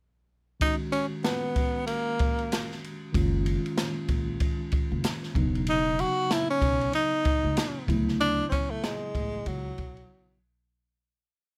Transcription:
0.60 D#3 G#3 C#4 D#4 F#4, kick, ride
0.92 C#4, ride
1.24 B3, snare, hi-hat pedal, ride
1.56 kick, ride
1.87 A#3, ride
2.19 kick, ride
2.39 ride
2.52 snare, hi-hat pedal, ride
2.71 snare
2.84 ride
3.12 F#1 D#3 G#3 C#4 F4, kick, ride
3.46 ride
3.66 ride
3.77 snare, hi-hat pedal, ride
4.08 A#1, kick, ride
4.40 kick, ride
4.72 kick, ride
4.92 F#1
5.04 snare, hi-hat pedal, ride
5.23 snare
5.34 E1 C#3 F#3 B3 D#4, kick, ride
5.55 ride
5.67 D#4, ride
5.99 F#4, ride
6.30 E4, snare, hi-hat pedal, ride
6.51 C#4
6.62 B1, kick, ride
6.81 ride
6.93 D#4, ride
7.25 kick, ride
7.44 C#2
7.57 snare, hi-hat pedal, ride
7.87 D2 C#3 F3 B3 E4, kick, ride
7.94 F#3
8.08 snare
8.20 D4, ride
8.49 C4 C#4, kick, ride
8.71 A3
8.83 G#3, snare, hi-hat pedal, ride
9.15 A1, kick, ride
9.46 C#2 F#3, kick, ride
9.78 B1, kick, ride
9.97 ride

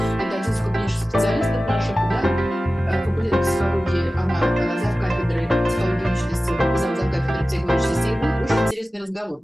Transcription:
Already playing: A1 A3 E4 G4 C5
0.04 muted clean electric guitar stroke
0.19 C4 E4 G4
0.32 C4 E4 G4
0.47 A1, muted clean electric guitar stroke
0.59 A1, muted clean electric guitar stroke
0.74 C4 E4 G4
0.87 A1, muted clean electric guitar stroke
1.02 muted clean electric guitar stroke
1.14 A1 A3 E4 G4 D5, muted clean electric guitar stroke
1.29 C4 E4 G4
1.41 A1 C4 E4 G4 E5
1.56 muted clean electric guitar stroke
1.68 A1 C4 E4 G4 G5
1.84 muted clean electric guitar stroke
1.96 A1 A5, muted clean electric guitar stroke
2.10 C4 E4 G4
2.23 F1 G3 C4 F4 C5
2.38 C4 F4 G4
2.50 C4 F4 G4
2.66 F1, muted clean electric guitar stroke
2.78 F1, muted clean electric guitar stroke
2.93 C4 F4 G4
3.05 F1, muted clean electric guitar stroke
3.20 muted clean electric guitar stroke
3.32 F1 G3 C4 F4 C5, muted clean electric guitar stroke
3.47 C4 F4 G4
3.59 E1 C4 F4 G4
3.75 muted clean electric guitar stroke
3.86 F1 C4 F4 G4
4.02 muted clean electric guitar stroke
4.14 F1, muted clean electric guitar stroke
4.29 C4 F4 G4
4.41 A#1 A#3 D4 F4 C5, muted clean electric guitar stroke
4.56 D4 F4 C5
4.69 D4 F4 C5
4.84 A#1, muted clean electric guitar stroke
4.96 A#1, muted clean electric guitar stroke
5.10 D4 F4 C5
5.23 A#1, muted clean electric guitar stroke
5.38 muted clean electric guitar stroke
5.50 A#1 A#3 D4 F4 C5, muted clean electric guitar stroke
5.65 D4 F4 C5
5.77 A1 D4 F4 C5
5.93 muted clean electric guitar stroke
6.05 A#1 D4 F4 C5
6.20 muted clean electric guitar stroke
6.32 A#1, muted clean electric guitar stroke
6.48 D4 F4 C5
6.59 C2 A#3 E4 G4 C5, muted clean electric guitar stroke
6.75 A#3 E4 G4
6.87 A#3 E4 G4
7.02 C2, muted clean electric guitar stroke
7.13 C2, muted clean electric guitar stroke
7.28 A#3 E4 G4
7.40 C2, muted clean electric guitar stroke
7.56 muted clean electric guitar stroke
7.68 C2 A#3 E4 G4 C5, muted clean electric guitar stroke
7.84 A#3 E4 G4
7.95 A#1 A#3 E4 G4
8.11 muted clean electric guitar stroke
8.22 C2 A#3 E4 G4
8.38 muted clean electric guitar stroke
8.49 A1 A3 E4 G4 A#4, muted clean electric guitar stroke
8.57 C5
8.65 C4 E4 G4

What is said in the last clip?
Это один из крупнейших специалистов наших, да, э, факультет психологии, она э, зав кафедры психологии личности, зам зав кафедры психологии личности, и будет очень интересный разговор.